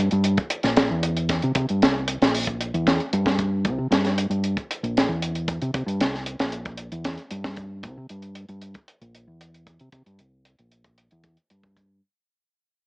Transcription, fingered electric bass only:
0.12 G2
0.64 A#1
0.91 E2
1.44 C3
1.55 C3
1.70 G2
1.83 C2
2.21 A#1
2.74 E2
3.13 G2
3.65 C2
3.78 C3
3.91 G2
4.30 G2
4.83 A#1
5.08 E2
5.62 C3
5.74 C3
5.86 G2
6.00 C2
6.40 A#1
6.92 E2
7.31 G2
7.84 C2
7.97 C3
8.10 G2
8.49 G2
9.01 A#1
9.27 E2
9.81 C3
9.92 C3
10.06 G2
10.20 C2
10.59 A#1
11.12 E2
11.51 G2

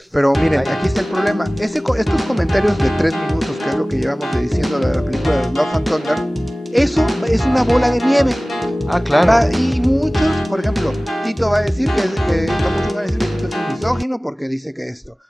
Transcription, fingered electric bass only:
0.35 F1
0.84 G#1
1.27 muted fingered electric bass stroke
1.46 G#1
1.88 muted fingered electric bass stroke
2.07 F1
2.38 F1
2.49 F1
2.68 G1
2.80 F1
3.30 G#1
3.72 muted fingered electric bass stroke
3.91 G#1
4.33 muted fingered electric bass stroke
4.52 F1
4.82 F1
4.94 G1
5.13 G#1
5.25 A#1
5.74 C2
6.17 muted fingered electric bass stroke
6.36 C2
6.78 muted fingered electric bass stroke
6.97 A#1
7.27 A#1
7.39 G1
7.58 G#1
7.70 A#1
8.19 C2
8.62 muted fingered electric bass stroke
8.80 C2
8.92 A#1
9.23 A#1
9.41 D#2
9.53 F2
9.84 F1
10.03 G1
10.15 F1
10.64 muted fingered electric bass stroke
10.76 G#1
11.37 F1
12.17 F1
12.29 F1
12.48 G1
12.59 F1
13.09 muted fingered electric bass stroke
13.21 G#1
13.82 F1

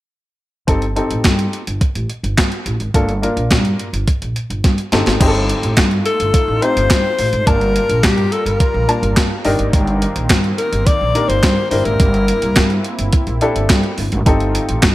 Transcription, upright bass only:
0.68 G1
1.11 A1
1.25 G2
1.67 G1
1.95 A1
2.23 G1
2.38 G2
2.66 A1
2.80 G#1
2.94 G1
3.37 A#1
3.51 G2
3.93 G1
4.22 A#1
4.50 G1
4.64 G2
4.92 G1
5.07 G#1
5.21 G1
5.63 A1
5.77 G2
6.20 G1
6.48 A1
6.76 G1
6.90 G2
7.19 A1
7.33 G#1
7.47 G1
7.89 A#1
8.04 G2
8.46 G1
8.74 A#1
9.02 G1
9.17 G2
9.45 G1
9.59 G#1
9.73 G1
10.16 A#1
10.30 G2
10.73 G1
11.01 A#1
11.29 G1
11.43 G2
11.71 G1
11.85 G#1
12.00 G1
12.43 C2
12.56 G2
12.99 G1
13.27 A#1
13.56 G1
13.70 G2
13.98 G1
14.12 G#1
14.26 G1
14.69 A1
14.83 G2

